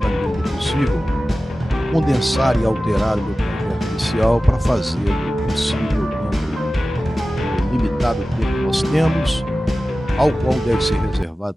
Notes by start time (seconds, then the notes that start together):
0.01 E1 E3 G#3 B3 B4, kick, floor tom
0.24 E3 G#3 A4, mid tom
0.34 floor tom
0.44 E1 E3 G#3 B3 G#4, snare
0.65 E3 G#3 B3 E4 A4, floor tom, mid tom
0.86 E1 E3 G#3 B3 B4, kick, floor tom
1.08 D2 E3 G#3, kick
1.29 E1 E3 G#3 B3, kick, snare, floor tom, mid tom
1.50 E3 G#3
1.60 mid tom
1.70 C2 C3 E3 G3 G4, kick, floor tom
1.91 C3 E3 G3
2.03 floor tom
2.12 C2 C3 E3 C4, snare
2.33 C3 E3 G3 E4 D5, floor tom
2.54 C2 C3 E3 C4 C5, kick, floor tom
2.76 A1 C3 E3
2.96 C2 C3 E3 C4, kick, snare, floor tom
3.17 C3 E3 G3 B4
3.39 A1 A2 E3 A3 A4, kick, floor tom
3.59 A2 E3 A3, mid tom
3.70 floor tom
3.81 A1 A2 E3 C4, snare
4.01 A2 E3 A3 E4, floor tom, mid tom
4.23 A1 A2 E3 C4 C5, kick, floor tom
4.43 G1 A2 E3, kick
4.64 E2 A2 E3 C4, kick, snare, floor tom, mid tom
4.85 A2 E3 A3
4.97 mid tom
5.06 D2 D3 A3 D4 A4, kick, floor tom
5.28 D3 A3
5.38 floor tom
5.48 D2 D3 A3 D4, snare
5.69 D3 A3 D4 F4 E5, floor tom
5.90 D2 D3 A3 D4 D5, kick, floor tom
6.11 C2 D3 A3
6.32 D#2 D3 A3 D4, kick, snare, floor tom
6.53 D3 A3 C5
6.74 E1 E3 G#3 B3 B4, kick, floor tom
6.95 E3 G#3 A4, mid tom
7.06 floor tom
7.16 E1 E3 G#3 B3 G#4, snare
7.37 E3 G#3 B3 E4 A4, floor tom, mid tom
7.58 E1 E3 G#3 B3 B4, kick, floor tom
7.79 D2 E3 G#3, kick
8.00 E1 E3 G#3 B3, kick, snare, floor tom, mid tom
8.21 E3 G#3
8.32 mid tom
8.42 C2 C3 G3 C4 G4, kick, floor tom
8.63 C3 G3
8.73 floor tom
8.83 C2 C3 G3 C4, snare
9.04 C3 G3 C4 E4 D5, floor tom
9.25 C2 C3 G3 C4 C5, kick, floor tom
9.47 A1 C3 E3 G3
9.67 C2 C3 G3 C4, kick, snare, floor tom
9.88 C3 G3 B4
10.08 G1 G2 D3 G3, kick, floor tom
10.29 G2 D3 D4 A4, mid tom
10.40 floor tom
10.50 G1 G2 D3 G4, snare
10.71 G2 D3 G3 A4 B4, floor tom, mid tom
10.92 G1 G2 D3 G4, kick, floor tom
11.13 F1 G2 D3 A3, kick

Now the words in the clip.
na medida do possível, condensar e alterar o meu projeto inicial para fazê-lo possível dentro do limitado tempo que nós temos, ao qual deve ser reservado